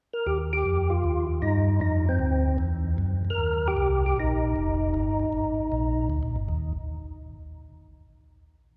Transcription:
0.13 0.27 A#4 medium
0.26 0.64 D#2 medium
0.26 0.38 G4 medium
0.53 0.93 G4 medium
0.65 1.03 F2 medium
0.90 1.27 F4 medium
1.04 1.42 D#2 medium
1.42 1.81 G2 medium
1.42 1.80 D#4 medium
1.80 2.19 F2 medium
1.80 2.06 D#4 medium
2.09 2.57 C4 medium
2.19 2.58 D2 medium
2.58 2.97 E2 medium
2.98 3.23 F#2 medium
3.25 3.31 F#2 soft
3.30 3.68 A#4 loud
3.38 3.76 D#2 medium
3.68 4.05 G4 medium
3.77 4.15 C2 medium
4.06 4.18 G4 medium
4.16 4.54 A#1 medium
4.16 6.08 D#4 medium
4.56 4.93 F1 medium
4.94 5.18 G1 medium
5.19 5.26 G1 soft
5.33 5.70 G#1 medium
5.72 6.09 A#1 medium
6.10 6.23 D2 medium
6.23 6.36 A#1 soft
6.36 6.48 G1 medium
6.48 6.73 D#2 medium

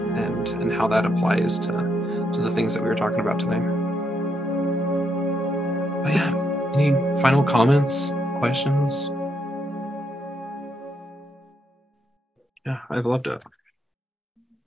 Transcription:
0.00 0.48 C#2 medium
0.00 12.48 F3 medium
0.00 12.46 G#3 medium
0.00 2.19 A#3 medium
0.00 12.47 G#4 medium
0.00 0.47 C5 medium
0.46 12.49 G#5 medium
0.78 12.47 C#4 medium
1.39 12.47 C#5 medium

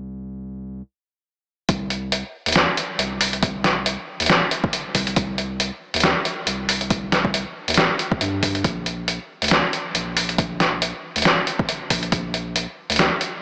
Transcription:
0.00 0.82 C2 medium
1.69 2.23 C2 loud
1.69 kick loud
1.69 closed hi-hat medium
1.90 closed hi-hat medium
2.12 closed hi-hat medium
2.46 2.66 D#2 medium
2.46 closed hi-hat medium
2.48 closed hi-hat medium
2.52 snare loud
2.52 closed hi-hat medium
2.56 closed hi-hat medium
2.77 closed hi-hat medium
2.99 3.97 C2 medium
2.99 closed hi-hat medium
3.21 open hi-hat loud
3.33 closed hi-hat soft
3.43 kick loud
3.43 closed hi-hat medium
3.64 snare medium
3.64 closed hi-hat medium
3.86 closed hi-hat medium
4.20 4.29 D#2 medium
4.20 closed hi-hat medium
4.22 closed hi-hat medium
4.26 snare loud
4.26 closed hi-hat medium
4.30 4.41 A#1 medium
4.30 closed hi-hat medium
4.51 closed hi-hat medium
4.64 kick loud
4.73 closed hi-hat medium
4.95 5.15 C2 loud
4.95 kick medium
4.95 open hi-hat loud
5.07 closed hi-hat soft
5.16 5.71 C2 loud
5.16 kick loud
5.16 closed hi-hat medium
5.38 closed hi-hat medium
5.60 closed hi-hat medium
5.94 6.14 D#2 medium
5.94 closed hi-hat medium
5.96 closed hi-hat medium
6.00 snare loud
6.00 closed hi-hat medium
6.04 closed hi-hat medium
6.25 closed hi-hat medium
6.47 7.45 C2 medium
6.47 closed hi-hat medium
6.69 open hi-hat loud
6.81 closed hi-hat soft
6.90 kick loud
6.90 closed hi-hat medium
7.12 snare medium
7.12 closed hi-hat medium
7.25 kick medium
7.34 closed hi-hat medium
7.68 7.77 D#2 medium
7.68 closed hi-hat soft
7.70 closed hi-hat medium
7.74 7.89 A#1 loud
7.74 snare loud
7.74 closed hi-hat medium
7.77 closed hi-hat medium
7.99 closed hi-hat medium
8.12 kick loud
8.21 8.63 G2 loud
8.21 closed hi-hat medium
8.43 kick medium
8.43 open hi-hat medium
8.55 closed hi-hat soft
8.64 9.19 A#1 loud
8.64 kick loud
8.64 closed hi-hat medium
8.86 closed hi-hat soft
9.08 closed hi-hat medium
9.42 9.62 D2 medium
9.42 closed hi-hat soft
9.44 closed hi-hat medium
9.48 snare loud
9.48 closed hi-hat medium
9.51 closed hi-hat medium
9.73 closed hi-hat medium
9.95 10.93 A#1 medium
9.95 closed hi-hat medium
10.17 open hi-hat medium
10.29 closed hi-hat soft
10.38 kick loud
10.38 closed hi-hat medium
10.60 snare medium
10.60 closed hi-hat medium
10.82 closed hi-hat medium
11.16 11.25 D2 medium
11.16 closed hi-hat soft
11.18 closed hi-hat medium
11.22 snare loud
11.22 closed hi-hat medium
11.25 11.37 G#1 loud
11.25 closed hi-hat medium
11.47 closed hi-hat medium
11.59 kick loud
11.69 closed hi-hat medium
11.90 12.11 A#1 loud
11.90 kick medium
11.90 open hi-hat loud
12.03 closed hi-hat soft
12.12 12.67 A#1 loud
12.12 kick loud
12.12 closed hi-hat medium
12.34 closed hi-hat medium
12.56 closed hi-hat medium
12.90 13.10 D2 medium
12.90 closed hi-hat soft
12.92 closed hi-hat medium
12.96 snare loud
12.96 closed hi-hat medium
12.99 closed hi-hat medium
13.21 closed hi-hat medium

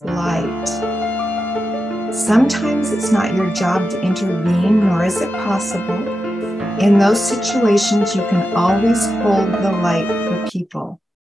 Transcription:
0.00 0.10 D4 soft
0.00 0.11 A#4 medium
0.00 0.10 D5 medium
0.00 0.10 D6 medium
0.06 2.25 D2 medium
0.06 4.41 A3 medium
0.06 2.25 F5 medium
0.25 0.56 A3 medium
0.44 0.75 F4 medium
0.63 0.94 D5 medium
0.82 1.12 A4 medium
1.01 1.31 F5 medium
1.19 1.49 D6 medium
1.38 1.67 F5 medium
1.55 1.85 A4 medium
1.73 2.03 D5 medium
1.91 2.21 F4 medium
2.08 2.28 A3 medium
2.27 4.40 F2 medium
2.27 4.48 D5 medium
2.44 2.75 A3 medium
2.63 2.93 F4 medium
2.84 3.13 D5 medium
3.03 3.32 A4 medium
3.20 3.49 F5 medium
3.40 3.68 D6 medium
3.57 3.86 F5 medium
3.75 4.03 A4 medium
3.93 4.21 D5 medium
4.11 4.39 F4 medium
4.29 4.46 A3 medium
4.45 6.55 F2 medium
4.45 8.64 A3 medium
4.45 6.58 C5 loud
4.63 4.91 A3 medium
4.82 5.09 F4 medium
5.00 5.28 C5 medium
5.16 5.45 A4 medium
5.34 5.63 F5 medium
5.51 5.81 C6 medium
5.71 5.99 F5 medium
5.89 6.17 A4 medium
6.06 6.34 C5 medium
6.24 6.52 F4 medium
6.42 6.59 A3 medium
6.58 8.65 A1 medium
6.58 9.39 F5 medium
6.77 7.05 A3 medium
6.95 7.23 F4 medium
7.12 7.40 C5 medium
7.30 7.58 A4 medium
7.49 7.76 F5 medium
7.65 7.93 C6 medium
7.83 8.10 F5 medium
8.01 8.28 A4 medium
8.18 8.45 C5 medium
8.35 8.62 F4 medium
8.52 8.69 A3 medium
8.68 10.49 C2 medium
8.68 10.49 A3 medium
8.85 9.13 A3 medium
9.03 9.31 D#4 medium
9.20 9.48 C5 medium
9.37 9.65 A4 medium
9.37 10.49 D#5 loud
9.53 9.82 D#5 medium
9.73 10.01 C6 medium
9.90 10.19 D#5 medium
10.09 10.38 A4 medium
10.27 10.49 C5 medium
10.44 10.49 D#4 medium

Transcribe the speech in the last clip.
light. Sometimes it's not your job to intervene, nor is it possible. In those situations, you can always hold the light for people.